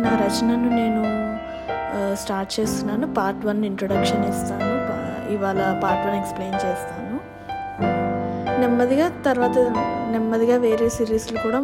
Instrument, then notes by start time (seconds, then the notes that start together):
grand piano
0.03 C2 C3 E3 G5
0.07 A#3 A#4 E5
0.71 F5
1.04 E5
1.68 A#4 E5 G5
2.63 D3 G3 C4
3.89 G2 D3
3.95 F3 B4 D5 F5
3.99 B3
4.60 B4 E5
5.55 D3 E3 G3 F5
5.88 D5 F5 A5
6.53 B4 D5 G5
7.49 G5
7.78 G2 D3 F3 F5
7.83 B3 B4 D5
8.47 B4 D5 G5
9.40 E3 G3 B3 A5
9.75 D5 F5 B5
10.71 D5
11.36 E5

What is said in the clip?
నా రచనను నేను స్టార్ట్ చేస్తున్నాను. పార్ట్ వన్ ఇంట్రొడక్షన్ ఇస్తాను. పా ఇవాళ పార్ట్ వన్ ఎక్స్ప్లెయిన్ చేస్తాను. నెమ్మదిగా తర్వాత నెమ్మదిగా వేరే సిరీస్లు కూడా